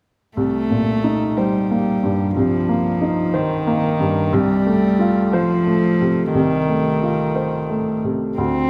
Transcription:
0, 0, Header, 1, 3, 480
1, 0, Start_track
1, 0, Tempo, 661521
1, 266, Time_signature, 6, 3, 24, 8
1, 3621, Tempo, 675676
1, 6249, End_track
2, 0, Start_track
2, 0, Title_t, "Upright piano"
2, 0, Program_c, 0, 0
2, 268, Note_on_c, 0, 36, 39
2, 408, Control_c, 0, 64, 127
2, 511, Note_on_c, 0, 46, 30
2, 755, Note_on_c, 0, 63, 32
2, 898, Note_off_c, 0, 46, 0
2, 998, Note_on_c, 0, 72, 30
2, 1140, Note_off_c, 0, 63, 0
2, 1240, Note_on_c, 0, 58, 28
2, 1380, Note_off_c, 0, 72, 0
2, 1476, Note_on_c, 0, 43, 33
2, 1620, Note_off_c, 0, 58, 0
2, 1684, Note_off_c, 0, 36, 0
2, 1713, Note_on_c, 0, 36, 39
2, 1727, Control_c, 0, 64, 0
2, 1848, Control_c, 0, 64, 127
2, 1856, Note_off_c, 0, 43, 0
2, 1950, Note_on_c, 0, 58, 32
2, 2187, Note_on_c, 0, 63, 34
2, 2333, Note_off_c, 0, 58, 0
2, 2422, Note_on_c, 0, 72, 38
2, 2571, Note_off_c, 0, 63, 0
2, 2664, Note_on_c, 0, 58, 37
2, 2807, Note_off_c, 0, 72, 0
2, 2901, Note_on_c, 0, 43, 39
2, 3046, Note_off_c, 0, 58, 0
2, 3114, Note_off_c, 0, 36, 0
2, 3138, Note_on_c, 0, 36, 55
2, 3140, Note_off_c, 0, 43, 0
2, 3155, Control_c, 0, 64, 0
2, 3253, Control_c, 0, 64, 127
2, 3384, Note_on_c, 0, 57, 41
2, 3622, Note_on_c, 0, 65, 40
2, 3766, Note_off_c, 0, 57, 0
2, 3864, Note_on_c, 0, 72, 46
2, 4002, Note_off_c, 0, 65, 0
2, 4102, Note_on_c, 0, 57, 36
2, 4244, Note_off_c, 0, 72, 0
2, 4346, Note_on_c, 0, 48, 36
2, 4484, Note_off_c, 0, 57, 0
2, 4547, Note_off_c, 0, 36, 0
2, 4583, Note_on_c, 0, 36, 43
2, 4592, Control_c, 0, 64, 0
2, 4718, Control_c, 0, 64, 127
2, 4726, Note_off_c, 0, 48, 0
2, 4820, Note_on_c, 0, 57, 32
2, 5066, Note_on_c, 0, 65, 31
2, 5206, Note_off_c, 0, 57, 0
2, 5302, Note_on_c, 0, 72, 32
2, 5450, Note_off_c, 0, 65, 0
2, 5544, Note_on_c, 0, 57, 28
2, 5689, Note_off_c, 0, 72, 0
2, 5789, Note_on_c, 0, 48, 28
2, 5930, Note_off_c, 0, 57, 0
2, 6000, Note_off_c, 0, 36, 0
2, 6027, Note_off_c, 0, 48, 0
2, 6028, Note_on_c, 0, 38, 43
2, 6039, Control_c, 0, 64, 0
2, 6141, Control_c, 0, 64, 127
2, 6249, Note_off_c, 0, 38, 0
2, 6249, End_track
3, 0, Start_track
3, 0, Title_t, "Cello"
3, 0, Program_c, 1, 42
3, 269, Note_on_c, 1, 57, 64
3, 996, Note_on_c, 1, 55, 47
3, 1007, Note_off_c, 1, 57, 0
3, 1711, Note_off_c, 1, 55, 0
3, 1715, Note_on_c, 1, 53, 53
3, 2429, Note_on_c, 1, 51, 59
3, 2439, Note_off_c, 1, 53, 0
3, 3146, Note_on_c, 1, 55, 76
3, 3157, Note_off_c, 1, 51, 0
3, 3862, Note_on_c, 1, 53, 64
3, 3873, Note_off_c, 1, 55, 0
3, 4579, Note_off_c, 1, 53, 0
3, 4582, Note_on_c, 1, 51, 62
3, 5764, Note_off_c, 1, 51, 0
3, 6030, Note_on_c, 1, 60, 67
3, 6249, Note_off_c, 1, 60, 0
3, 6249, End_track
0, 0, End_of_file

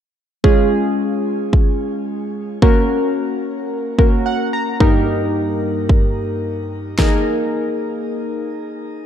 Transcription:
0, 0, Header, 1, 3, 480
1, 0, Start_track
1, 0, Tempo, 545455
1, 388, Time_signature, 4, 2, 24, 8
1, 7966, End_track
2, 0, Start_track
2, 0, Title_t, "Synth keys"
2, 0, Program_c, 0, 88
2, 386, Note_on_c, 0, 68, 76
2, 387, Note_on_c, 0, 56, 69
2, 387, Note_on_c, 0, 61, 65
2, 387, Note_on_c, 0, 65, 63
2, 2272, Note_off_c, 0, 56, 0
2, 2272, Note_off_c, 0, 61, 0
2, 2272, Note_off_c, 0, 65, 0
2, 2272, Note_off_c, 0, 68, 0
2, 2308, Note_on_c, 0, 66, 65
2, 2308, Note_on_c, 0, 70, 77
2, 2309, Note_on_c, 0, 58, 70
2, 2309, Note_on_c, 0, 61, 63
2, 3484, Note_off_c, 0, 58, 0
2, 3484, Note_off_c, 0, 61, 0
2, 3484, Note_off_c, 0, 66, 0
2, 3484, Note_off_c, 0, 70, 0
2, 3507, Note_on_c, 0, 58, 52
2, 3507, Note_on_c, 0, 66, 48
2, 3507, Note_on_c, 0, 70, 58
2, 3508, Note_on_c, 0, 61, 47
2, 3747, Note_on_c, 0, 78, 67
2, 3970, Note_off_c, 0, 78, 0
2, 3988, Note_on_c, 0, 82, 64
2, 4211, Note_off_c, 0, 82, 0
2, 4216, Note_off_c, 0, 58, 0
2, 4217, Note_off_c, 0, 70, 0
2, 4226, Note_on_c, 0, 58, 62
2, 4227, Note_on_c, 0, 43, 70
2, 4227, Note_on_c, 0, 63, 67
2, 4227, Note_on_c, 0, 67, 64
2, 4227, Note_on_c, 0, 70, 77
2, 4228, Note_off_c, 0, 61, 0
2, 4228, Note_off_c, 0, 66, 0
2, 6112, Note_off_c, 0, 43, 0
2, 6112, Note_off_c, 0, 58, 0
2, 6112, Note_off_c, 0, 63, 0
2, 6112, Note_off_c, 0, 67, 0
2, 6112, Note_off_c, 0, 70, 0
2, 6146, Note_on_c, 0, 63, 67
2, 6147, Note_on_c, 0, 58, 73
2, 6147, Note_on_c, 0, 68, 66
2, 6148, Note_on_c, 0, 70, 81
2, 7966, Note_off_c, 0, 58, 0
2, 7966, Note_off_c, 0, 63, 0
2, 7966, Note_off_c, 0, 68, 0
2, 7966, Note_off_c, 0, 70, 0
2, 7966, End_track
3, 0, Start_track
3, 0, Title_t, "Drums"
3, 388, Note_on_c, 9, 36, 100
3, 476, Note_off_c, 9, 36, 0
3, 1347, Note_on_c, 9, 36, 77
3, 1435, Note_off_c, 9, 36, 0
3, 2308, Note_on_c, 9, 36, 103
3, 2396, Note_off_c, 9, 36, 0
3, 3507, Note_on_c, 9, 36, 79
3, 3595, Note_off_c, 9, 36, 0
3, 4228, Note_on_c, 9, 36, 101
3, 4316, Note_off_c, 9, 36, 0
3, 5187, Note_on_c, 9, 36, 81
3, 5275, Note_off_c, 9, 36, 0
3, 6148, Note_on_c, 9, 36, 100
3, 6148, Note_on_c, 9, 38, 84
3, 6236, Note_off_c, 9, 36, 0
3, 6236, Note_off_c, 9, 38, 0
3, 7966, End_track
0, 0, End_of_file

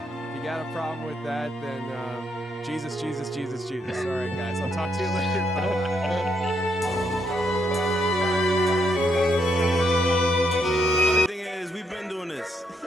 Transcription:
0, 0, Header, 1, 5, 480
1, 0, Start_track
1, 0, Key_signature, -5, "minor"
1, 0, Tempo, 938967
1, 49, Time_signature, 4, 2, 24, 8
1, 1489, Tempo, 894188
1, 1977, Key_signature, 3, "minor"
1, 2449, Tempo, 868307
1, 3409, Tempo, 842697
1, 6155, End_track
2, 0, Start_track
2, 0, Title_t, "Violin"
2, 0, Program_c, 0, 40
2, 50, Note_on_c, 0, 81, 51
2, 525, Note_on_c, 0, 82, 39
2, 532, Note_off_c, 0, 81, 0
2, 1736, Note_off_c, 0, 82, 0
2, 1977, Note_on_c, 0, 81, 71
2, 2454, Note_on_c, 0, 80, 83
2, 2462, Note_off_c, 0, 81, 0
2, 2934, Note_on_c, 0, 78, 81
2, 2942, Note_off_c, 0, 80, 0
2, 3401, Note_off_c, 0, 78, 0
2, 3404, Note_on_c, 0, 81, 79
2, 3880, Note_off_c, 0, 81, 0
2, 3888, Note_on_c, 0, 83, 109
2, 4824, Note_off_c, 0, 83, 0
2, 4845, Note_on_c, 0, 85, 109
2, 5328, Note_on_c, 0, 86, 107
2, 5336, Note_off_c, 0, 85, 0
2, 5800, Note_on_c, 0, 87, 127
2, 5808, Note_off_c, 0, 86, 0
2, 6155, Note_off_c, 0, 87, 0
2, 6155, End_track
3, 0, Start_track
3, 0, Title_t, "Violin"
3, 0, Program_c, 1, 40
3, 52, Note_on_c, 1, 65, 33
3, 515, Note_off_c, 1, 65, 0
3, 524, Note_on_c, 1, 65, 36
3, 1844, Note_off_c, 1, 65, 0
3, 2929, Note_on_c, 1, 71, 63
3, 3173, Note_on_c, 1, 69, 67
3, 3182, Note_off_c, 1, 71, 0
3, 3894, Note_off_c, 1, 69, 0
3, 3896, Note_on_c, 1, 71, 75
3, 4133, Note_on_c, 1, 74, 74
3, 4141, Note_off_c, 1, 71, 0
3, 4845, Note_on_c, 1, 73, 83
3, 4854, Note_off_c, 1, 74, 0
3, 5084, Note_off_c, 1, 73, 0
3, 5087, Note_on_c, 1, 71, 100
3, 5794, Note_off_c, 1, 71, 0
3, 5800, Note_on_c, 1, 70, 93
3, 6155, Note_off_c, 1, 70, 0
3, 6155, End_track
4, 0, Start_track
4, 0, Title_t, "Viola"
4, 0, Program_c, 2, 41
4, 53, Note_on_c, 2, 61, 32
4, 516, Note_off_c, 2, 61, 0
4, 524, Note_on_c, 2, 58, 42
4, 1009, Note_on_c, 2, 70, 42
4, 1017, Note_off_c, 2, 58, 0
4, 1487, Note_on_c, 2, 68, 37
4, 1495, Note_off_c, 2, 70, 0
4, 1738, Note_on_c, 2, 66, 37
4, 1746, Note_off_c, 2, 68, 0
4, 1971, Note_off_c, 2, 66, 0
4, 1974, Note_on_c, 2, 66, 57
4, 2211, Note_on_c, 2, 69, 59
4, 2219, Note_off_c, 2, 66, 0
4, 2451, Note_on_c, 2, 71, 62
4, 2459, Note_off_c, 2, 69, 0
4, 3408, Note_on_c, 2, 69, 62
4, 3417, Note_off_c, 2, 71, 0
4, 3890, Note_off_c, 2, 69, 0
4, 3893, Note_on_c, 2, 68, 66
4, 4369, Note_on_c, 2, 66, 77
4, 4378, Note_off_c, 2, 68, 0
4, 4844, Note_on_c, 2, 68, 77
4, 4852, Note_off_c, 2, 66, 0
4, 5084, Note_on_c, 2, 69, 87
4, 5093, Note_off_c, 2, 68, 0
4, 5319, Note_off_c, 2, 69, 0
4, 5323, Note_on_c, 2, 71, 78
4, 5796, Note_off_c, 2, 71, 0
4, 5802, Note_on_c, 2, 66, 102
4, 6155, Note_off_c, 2, 66, 0
4, 6155, End_track
5, 0, Start_track
5, 0, Title_t, "Cello"
5, 0, Program_c, 3, 42
5, 49, Note_on_c, 3, 46, 35
5, 1844, Note_off_c, 3, 46, 0
5, 1980, Note_on_c, 3, 42, 60
5, 3871, Note_off_c, 3, 42, 0
5, 3895, Note_on_c, 3, 42, 72
5, 4847, Note_on_c, 3, 41, 83
5, 4855, Note_off_c, 3, 42, 0
5, 5802, Note_off_c, 3, 41, 0
5, 5806, Note_on_c, 3, 39, 93
5, 6155, Note_off_c, 3, 39, 0
5, 6155, End_track
0, 0, End_of_file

